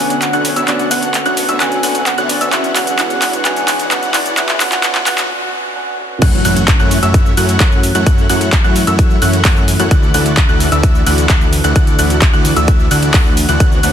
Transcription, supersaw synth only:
0.00 B3 D4 F#4 C#5 F#5
0.33 B3 D4 F#4 C#5 F#5
0.56 B3 D4 F#4 C#5 E5
0.68 B3 D4 F#4 C#5 F#5
0.91 B3 D4 F#4 C#5 F#5
1.26 B3 D4 F#4 C#5 F#5
1.49 B3 D4 F#4 C#5 E5
1.60 B3 D4 F#4 C#5 F#5
1.83 B3 D4 F#4 C#5 F#5
2.18 B3 D4 F#4 C#5 F#5
2.41 B3 D4 F#4 C#5 E5
2.53 B3 D4 F#4 C#5 F#5
2.76 B3 D4 F#4 C#5 F#5
2.99 B3 D4 F#4 C#5 F#5
3.22 B3 D4 F#4 C#5 F#5
3.45 B3 D4 F#4 C#5 F#5
3.68 B3 D4 F#4 C#5 F#5
3.91 B3 D4 F#4 C#5 F#5
4.14 B3 D4 F#4 C#5 F#5
4.37 B3 D4 F#4 C#5 F#5
4.60 B3 D4 F#4 C#5 F#5
4.83 B3 D4 F#4 C#5 F#5
5.07 B3 D4 F#4 C#5 F#5
6.22 A3 E4 F#4 C#5 F#5
6.45 A3 E4 F#4 C#5 F#5
6.80 A3 E4 F#4 C#5 F#5
7.03 A3 E4 F#4 C#5 E5
7.37 A3 E4 F#4 C#5 F#5
7.60 A3 E4 F#4 C#5 F#5
7.95 A3 E4 F#4 C#5 F#5
8.07 A3 E4 F#4 C#5 F#5
8.30 A3 E4 F#4 C#5 F#5
8.64 A3 E4 F#4 C#5 F#5
8.87 A3 E4 F#4 C#5 E5
9.22 A3 E4 F#4 C#5 F#5
9.45 A3 E4 F#4 C#5 F#5
9.80 A3 E4 F#4 C#5 F#5
9.91 A3 E4 F#4 D5 F#5
10.14 A3 E4 F#4 D5 F#5
10.49 A3 E4 F#4 D5 F#5
10.72 A3 E4 F#4 D5 E5
11.06 A3 E4 F#4 D5 F#5
11.30 A3 E4 F#4 D5 F#5
11.64 A3 E4 F#4 D5 F#5
11.76 A3 E4 F#4 D5 F#5
11.99 A3 E4 F#4 D5 F#5
12.33 A3 E4 F#4 D5 F#5
12.56 A3 E4 F#4 D5 E5
12.91 A3 E4 F#4 D5 F#5
13.14 A3 E4 F#4 D5 F#5
13.49 A3 E4 F#4 D5 F#5
13.60 B3 D4 F#4 C#5 F#5
13.83 B3 D4 F#4 C#5 F#5

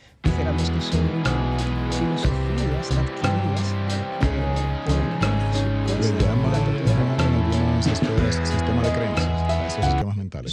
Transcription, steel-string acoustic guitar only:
0.26 E2 B2 E3 G#3 B3 G#4
0.59 E3 G#3 B3 G#4
0.92 E3 G#3 B3 G#4
1.25 E2 B2 E3 G#3 B3 G#4
1.59 E3 G#3 B3 G#4
1.90 E3 G#3 B3 G#4
2.23 C3 E3 G3 C4 G4
2.57 G3 C4 G4
2.89 E3 G3 C4 G4
3.24 C3 E3 G3 C4 G4
3.57 E3 G3 C4 G4
3.88 G3 C4 G4
4.21 C#3 G#3 C#4 D#4 G#4
4.54 C#4 D#4 G#4
4.87 G#3 C#4 D#4 G#4
5.21 C#3 G#3 C#4 D#4 G#4
5.52 G#3 C#4 D#4 G#4
5.85 C#4 D#4 G#4
6.20 A2 A3 C#4 E4 A4
6.54 C#4 E4 A4
6.86 A3 C#4 E4 A4
7.18 A2 A3 C#4 E4 A4
7.50 A3 C#4 E4 A4
7.84 C#4 E4 A4
8.17 E2 E3 G#3 B3 E4 G#4
8.82 G#3 B3 E4 G#4
9.15 E2 E3 G#3 B3 E4 G#4
9.83 G#3 B3 E4 G#4

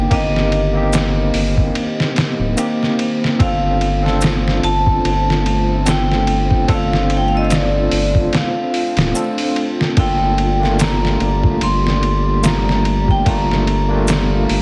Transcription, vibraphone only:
Already playing: G5
0.13 D#5
3.41 F5
4.64 A5
5.89 G5
6.71 F5
7.17 G5
7.28 F5
7.37 D#5
7.44 F5
7.53 D5
8.36 F5
9.99 G5
10.81 A#5
11.63 C6
12.46 A#5
13.11 G5
13.28 A#5

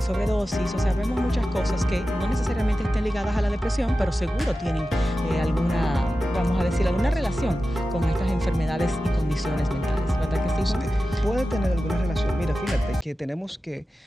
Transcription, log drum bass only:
Already playing: A#1
0.14 G#1
0.78 G#1
1.17 A#1
1.56 G#1
1.81 C2
1.95 A#1
2.21 G#1
2.47 C2
2.59 G#1
2.85 G#1
3.24 A#1
3.62 G#1
3.88 C2
4.01 A#1
4.28 G#1
4.92 G#1
5.31 A#1
5.70 G#1
5.95 C2
6.09 A#1
6.35 G#1
6.61 C2
6.73 G#1
6.99 G#1
7.38 A#1
7.76 G#1
8.02 C2
8.16 A#1
8.42 G#1
9.05 G#1
9.45 A#1
9.83 G#1
10.09 C2
10.23 A#1
10.48 G#1
10.74 C2
10.87 G#1
11.12 G#1
11.52 A#1
11.90 G#1
12.30 C2
12.42 A#1
12.68 G#1
12.81 A#1

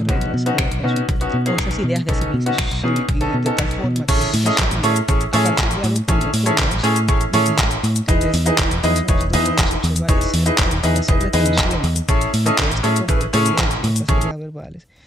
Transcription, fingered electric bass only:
Already playing: A2
0.09 B1
0.34 B2
0.59 B1
0.71 B1
0.84 B2
1.09 B1
1.34 B2
1.59 B1
1.84 B2
2.09 B1
2.34 B2
2.59 B1
2.71 B1
2.84 B2
3.09 B1
3.34 B2
3.59 B1
3.84 B2
4.09 A1
4.34 A2
4.59 A1
4.71 A1
4.84 A2
5.09 A1
5.34 A2
5.59 A1
5.84 A2
6.09 A1
6.34 A2
6.59 A1
6.71 A1
6.83 A2
7.09 A1
7.34 A2
7.59 A1
7.83 A2
8.09 E1
8.34 E2
8.59 E1
8.71 E1
8.84 E2
9.09 E1
9.34 E2
9.59 E1
9.84 E2
10.09 E1
10.34 E2
10.59 E1
10.71 E1
10.84 E2
11.09 E1
11.34 E2
11.59 E1
11.84 E2
12.09 A1
12.34 A2
12.59 A1
12.71 A1
12.84 A2
13.09 A1
13.34 A2
13.59 A1
13.84 A2
14.09 A1

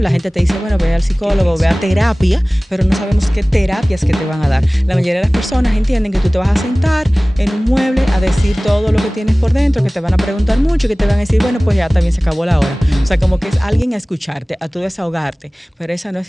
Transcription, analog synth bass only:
0.09 C3
0.39 C2
0.70 C2
0.80 F1
1.30 F1
1.60 C2
1.71 F2
1.90 F2
2.21 C2
2.31 A#1
2.51 A1
2.81 A1
3.12 A#1
3.22 A1
3.42 G#1
3.52 G1
3.83 G2
4.02 G2
4.44 D2
4.74 C2
4.93 C3
5.24 C2
5.34 C2
5.54 C2
5.65 F1
6.14 F1
6.45 C2
6.75 F2
7.06 C2
7.16 A#1
7.36 A1
7.66 A1
7.97 A#1
8.07 A1
8.27 G#1
8.38 G1
8.68 G2
8.87 G2
9.28 D2
9.59 C2
9.79 C3
10.09 C2
10.19 C2
10.39 C2
10.50 F1
11.00 F1
11.30 C2
11.60 F2
11.90 C2
12.01 A#1
12.21 A1
12.51 A1
12.81 A#1
12.92 A1
13.12 G#1
13.22 G1
13.53 G2
13.72 G2

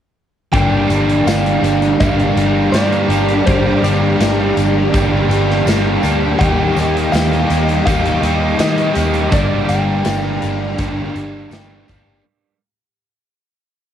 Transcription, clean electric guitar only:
0.53 G5
1.27 F5
2.00 F5
2.72 D5
3.46 C5
3.84 D5
6.39 G5
7.12 F5
7.86 F5
8.61 D#5
9.34 D5
9.69 G5
10.65 F5

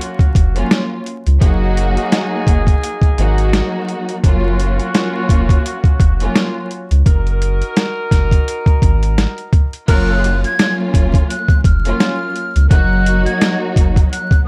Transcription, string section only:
Already playing: F#3 A#3 C#4 F4
0.55 F#3 A#3 C#4 F4
1.40 F#3 A#3 D#4 F#4
3.17 F#3 A#3 D#4 F#4
4.23 F#3 A#3 C#4 F4
4.92 F#3 A#3 C#4 F4
6.20 F#3 A#3 C#4 F4
9.88 F#3 A#3 C#4 F4
10.57 F#3 A#3 C#4 F4
11.85 F#3 A#3 C#4 F4
12.69 F#3 A#3 D#4 F#4

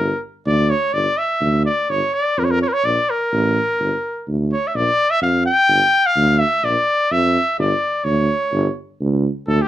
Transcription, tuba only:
Already playing: G1
0.46 D2
0.93 G1
1.41 D2
1.89 G1
2.37 F2
2.84 A#1
3.32 A1
3.80 G1
4.28 D2
4.75 A#1
5.22 F2
5.69 G1
6.16 D2
6.63 A#1
7.11 F2
7.58 G1
8.05 D2
8.53 G1
9.01 C#2
9.48 D2

